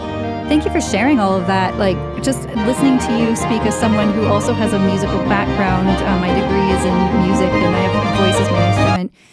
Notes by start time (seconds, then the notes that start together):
Already playing: A#3
0.00 G1 G2 A#3 D#4 G4 D#5
0.24 F5
0.44 D#2 A#3 D#4 G4 G5
0.56 G#5
0.66 F5
0.83 G#1 G#2 F3 C4 F4
0.87 G5
0.99 F5
1.08 D#5
1.26 A#1 A#2 F3 A#3 F4 D5
1.71 D2 D3
2.14 C2 C3
2.56 D#2 D#3 A#3 G4 A#4 G5
2.67 D#4 G4 D#5
2.77 D#2 D#3 A#3 F4 G4 G#4 F5
2.97 D#2 D#3 A#3 G4 A#4 G5
3.08 G#4 C5 G#5
3.18 D#2 D#3 A#3 D#4 A#4 D5 A#5
3.39 D#2 D#3 A#3 F4 G4 G#4 F5
3.50 G4 A#4 G5
3.60 D#2 D#3 A#3 D#4 G#4 C5 G#5
3.81 G1 G2 A#3 A#4 D#5 A#5
3.92 C5 D#5 C6
4.01 G1 G2 A#3 D#4 A#4 D5 A#5
4.22 G1 G2 A#3 A#4 D#5 A#5
4.32 C5 D#5 C6
4.42 G1 G2 A#3 A#4 D5 A#5
4.63 G1 G2 A#3 D#4 G4 D#5
4.83 G1 G2 A#3
5.04 C2 C4 D#4 G4 D#5
5.15 C4 D#4 C5
5.25 C2 C4 D4 F4 G4 D5
5.45 C2 C4 D#4 G4 D#5
5.56 F4 G#4 F5
5.65 C2 C4 D#4 G4 A#4 G5
5.86 C2 C4 D4 F4 G4 D5
5.97 D#4 G4 D#5
6.07 C2 C4 D#4 F4 G#4 F5
6.28 D#2 C4 G4 C5 G5
6.39 G#4 C5 G#5
6.48 D#2 C4 G4 A#4 G5
6.69 D#2 C4 G4 C5 G5
6.80 G#4 C5 G#5
6.90 D#2 C4 D#4 G4 A#4 G5
7.10 D#2 C4 D#4 G4 C5
7.32 D#2 C4 D#4
7.52 G#1 G#2 D#4 C5 D#5 C6
7.62 G#4 C5 G#5
7.73 G#1 G#2 D#4 A#4 D5 A#5
7.93 G#1 G#2 G#3 D#4 C5 D#5 C6
8.03 D5 F5 D6
8.13 G#1 G#2 C4 D#4 D#5 G5 D#6
8.34 G#1 G#2 D#4 A#4 D5 A#5
8.45 C5 D#5 C6
8.55 G#1 G#2 C4 D#4 D5 F5 D6
8.76 C2 C3 D#4 D#5 G#5 D#6
8.87 F5 G#5 F6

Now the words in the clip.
Thank you for sharing all of that. Like, just listening to you speak as someone who also has a musical background. Uh, my degree is in music, and I have voice as my instrument.